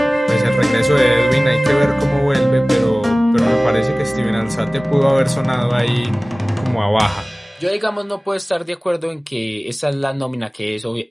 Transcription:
0.00 0.42 D4 medium
0.00 2.69 C5 medium
0.28 0.59 C2 medium
0.28 closed hi-hat medium
0.63 0.87 C4 medium
0.63 snare loud
0.63 closed hi-hat medium
0.80 1.28 C2 medium
0.97 1.46 D4 medium
0.97 closed hi-hat medium
1.31 1.63 D3 medium
1.31 closed hi-hat medium
1.66 2.15 D4 medium
1.66 kick loud
1.66 snare soft
1.66 closed hi-hat medium
1.83 2.14 C2 medium
2.01 closed hi-hat medium
2.35 2.83 C2 medium
2.35 2.59 C4 medium
2.35 kick medium
2.35 snare soft
2.35 closed hi-hat soft
2.69 2.94 C4 medium
2.69 snare loud
2.69 closed hi-hat medium
2.87 3.18 D#2 medium
3.04 3.28 A#3 medium
3.04 closed hi-hat medium
3.38 7.10 C2 medium
3.38 7.10 C4 medium
3.38 kick loud
3.38 crash medium
3.42 7.12 D#4 medium
3.42 7.14 G4 medium
3.51 7.16 C5 medium
3.73 high tom soft
3.81 high tom soft
3.90 high tom soft
3.99 high tom soft
4.07 high tom soft
4.16 high tom soft
4.24 high tom medium
4.33 high tom medium
4.41 high tom medium
4.50 mid tom medium
4.59 mid tom medium
4.67 mid tom medium
4.76 mid tom medium
4.85 mid tom medium
4.93 mid tom medium
5.02 mid tom medium
5.10 mid tom medium
5.19 mid tom medium
5.27 mid tom medium
5.36 mid tom medium
5.45 mid tom medium
5.54 mid tom medium
5.62 mid tom medium
5.70 mid tom medium
5.79 mid tom medium
5.88 mid tom medium
5.96 mid tom medium
6.05 floor tom medium
6.14 floor tom medium
6.22 floor tom medium
6.31 floor tom medium
6.40 floor tom medium
6.49 floor tom medium
6.57 floor tom medium
6.66 floor tom medium
7.00 kick medium
7.00 crash medium

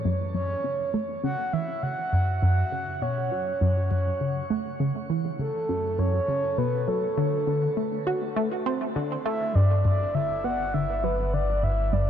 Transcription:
0.05 0.33 F#2 medium
0.34 0.55 F#2 medium
0.34 0.90 C#5 loud
0.64 0.85 C#3 medium
0.94 1.15 A3 loud
1.23 1.36 C#3 medium
1.23 1.55 F#5 loud
1.53 1.74 E3 medium
1.53 1.84 E5 loud
1.83 1.95 C#3 medium
1.83 2.42 F#5 loud
2.13 2.41 F#2 medium
2.42 2.63 F#2 loud
2.42 3.04 F#5 loud
2.72 3.00 C#3 medium
3.02 3.30 B2 medium
3.02 3.61 C#5 medium
3.32 3.52 F#3 medium
3.61 3.89 F#2 loud
3.61 4.46 C#5 medium
3.91 4.12 F#2 medium
4.21 4.42 C#3 medium
4.50 4.71 A3 medium
4.80 4.93 C#3 medium
5.10 5.31 E3 medium
5.39 5.52 C#3 medium
5.39 6.00 A4 medium
5.69 5.97 F#2 medium
5.99 6.20 F#2 loud
5.99 6.60 C#5 loud
6.28 6.57 C#3 medium
6.58 6.86 B2 medium
6.58 6.89 B4 medium
6.88 7.09 F#3 medium
6.88 8.07 A4 medium
7.17 7.46 D3 loud
7.47 7.68 D3 medium
7.77 7.98 A3 medium
8.07 8.28 F#4 loud
8.36 8.49 A3 loud
8.66 8.87 C4 loud
8.96 9.17 D3 medium
9.26 9.54 A3 loud
9.26 9.57 E5 loud
9.55 12.09 G1 medium
9.55 9.83 G2 loud
9.55 9.84 D5 medium
9.85 10.06 G2 medium
9.85 10.16 D5 medium
10.15 10.36 D3 medium
10.15 10.46 E5 loud
10.44 10.65 B3 loud
10.44 10.75 F#5 loud
10.74 10.87 D3 loud
10.74 11.05 E5 loud
11.04 11.25 F#3 loud
11.04 11.35 B4 medium
11.33 11.46 D3 medium
11.33 11.65 D5 loud
11.63 11.91 G2 medium
11.63 11.94 E5 loud
11.93 12.09 G2 loud
11.93 12.09 D5 medium

